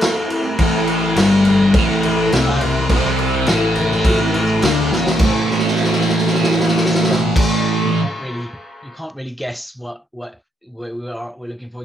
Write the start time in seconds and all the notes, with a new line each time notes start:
Already playing: A3 C4 E4 A4
0.01 snare, crash
0.30 crash
0.59 A1 A2 A3, kick, crash
0.88 crash
1.16 G1 G2 G3, snare, crash
1.45 crash, high conga, low conga
1.61 high conga
1.74 A1 A2 A3, kick, crash
2.03 crash, high conga
2.32 C2 C3 C4, snare, crash
2.61 crash, low conga
2.78 high conga
2.89 C2 C3 C4, kick, crash
3.06 high conga
3.19 crash
3.46 A1 A2 A3, snare, crash
3.76 crash, high conga, low conga
3.91 snare, high conga
4.05 kick, crash
4.34 crash, high conga
4.62 D2 D3 D4, snare, crash, high conga
4.78 high conga
4.92 A1 A2 A3, snare, low conga
5.07 snare, low conga
5.19 A1 A2 E3 A3 C4 E4 A4, kick, crash, high conga
5.25 A3
5.50 snare
5.59 snare
5.68 snare
5.75 snare
5.84 snare
5.92 snare
6.01 snare
6.09 snare
6.18 snare
6.27 snare
6.34 snare
6.43 snare
6.51 snare
6.60 snare
6.68 snare
6.77 snare
6.85 snare
6.95 snare
7.03 snare
7.11 snare
7.36 kick, crash